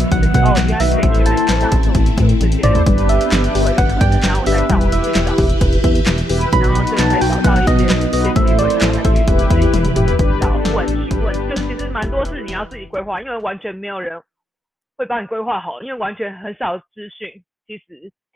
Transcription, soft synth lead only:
0.00 0.11 E5 loud
0.12 0.33 F#5 loud
0.34 0.82 F#5 loud
0.80 1.28 E5 loud
1.26 2.18 A5 loud
2.63 3.11 D5 loud
3.09 3.79 E5 loud
3.78 4.00 F#5 loud
4.01 4.43 G5 loud
4.47 4.89 E5 loud
4.92 5.80 E5 loud
6.53 7.00 B5 loud
6.99 7.23 A5 loud
7.21 7.46 G5 loud
7.44 7.69 F#5 loud
7.67 8.13 D#5 loud
8.13 8.38 D#5 loud
8.36 8.60 E5 loud
8.59 9.06 D5 loud
9.05 9.96 E5 medium

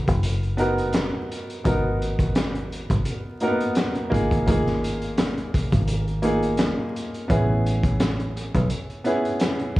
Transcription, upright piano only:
0.00 0.57 B3 medium
0.00 0.58 D#4 medium
0.00 0.59 F#4 medium
0.00 0.59 A#4 loud
0.57 1.24 B3 loud
0.57 1.24 D#4 medium
0.57 1.25 F#4 medium
0.57 1.25 A#4 loud
1.64 2.53 B3 medium
1.64 2.54 D#4 medium
1.64 2.54 F#4 medium
1.64 2.55 A#4 medium
3.41 3.48 A#3 medium
3.41 4.07 D#4 medium
3.41 4.08 F#4 medium
3.41 4.08 A#4 loud
3.47 4.10 B3 loud
4.10 4.40 A#3 loud
4.10 4.40 D#4 medium
4.10 4.41 F4 medium
4.10 4.41 G#4 loud
4.47 5.36 A#3 medium
4.47 5.36 D#4 medium
4.47 5.36 F4 medium
4.47 5.37 G#4 loud
6.22 6.89 A#3 medium
6.22 6.89 D#4 medium
6.22 6.90 F4 medium
6.22 6.90 G#4 loud
7.28 8.17 B3 medium
7.28 8.18 C#4 medium
7.28 8.18 E4 medium
7.28 8.19 G#4 loud
9.04 9.71 B3 loud
9.04 9.71 C#4 medium
9.04 9.72 E4 medium
9.04 9.72 G#4 loud

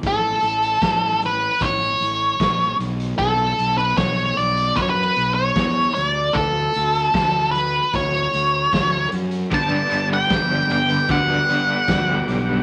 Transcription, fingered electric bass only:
0.03 0.36 A1 medium
0.42 0.75 A1 medium
0.82 1.47 A1 medium
1.61 1.94 A1 medium
2.01 2.33 A1 medium
2.40 2.73 A#1 medium
2.79 3.12 B1 medium
3.19 3.52 B1 medium
3.59 3.91 B1 medium
3.98 4.31 B1 medium
4.37 4.70 B1 medium
4.77 5.10 F#2 medium
5.17 5.49 B1 medium
5.56 5.89 E2 medium
5.97 6.29 D2 medium
6.35 6.68 D2 medium
6.76 7.08 D2 medium
7.14 7.79 D2 medium
7.94 8.26 D2 medium
8.33 8.66 D2 medium
8.74 9.06 D2 medium
9.13 9.45 F#2 medium
9.52 9.84 G1 medium
9.92 10.24 G1 medium
10.30 10.63 G1 medium
10.70 11.02 G1 medium
11.09 11.42 D2 medium
11.48 11.81 G1 medium
11.89 12.21 D2 medium
12.28 12.60 B1 medium

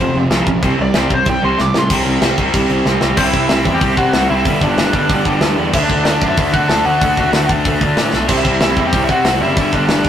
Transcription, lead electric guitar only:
0.00 0.15 C5 loud
0.82 1.11 D5 loud
1.15 1.28 C5 loud
1.30 1.44 G5 loud
1.45 1.61 C6 loud
1.61 1.75 D6 loud
1.78 1.92 C6 loud
3.17 3.26 C4 medium
3.17 3.26 C5 loud
3.24 3.48 E4 medium
3.24 3.48 E5 loud
3.49 3.72 E4 medium
3.49 3.73 E5 loud
3.74 3.97 G4 medium
3.74 3.98 G5 medium
3.98 4.28 F#4 medium
3.98 4.29 F#5 loud
4.29 4.60 E4 medium
4.29 4.62 E5 medium
4.63 5.54 D4 medium
4.63 5.54 D5 medium
5.75 5.82 E4 medium
5.75 5.83 E5 loud
5.83 6.04 D4 medium
5.83 6.04 D5 loud
6.05 6.28 D4 medium
6.05 6.30 D5 loud
6.29 6.52 E4 medium
6.29 6.52 E5 loud
6.53 6.68 F#4 medium
6.53 6.70 F#5 loud
6.68 6.84 A4 medium
6.68 6.86 A5 loud
6.85 7.45 F#4 medium
6.85 7.49 F#5 medium
8.29 8.37 C4 medium
8.29 8.37 C5 loud
8.37 8.60 E4 medium
8.37 8.60 E5 loud
8.61 8.83 E4 medium
8.61 8.86 E5 loud
8.87 9.02 G4 medium
8.87 9.03 G5 loud
9.02 9.09 E5 medium
9.10 9.39 F#4 loud
9.10 9.41 F#5 loud
9.41 9.71 E4 medium
9.41 9.74 E5 loud
9.74 10.08 D4 medium
9.74 10.08 D5 medium

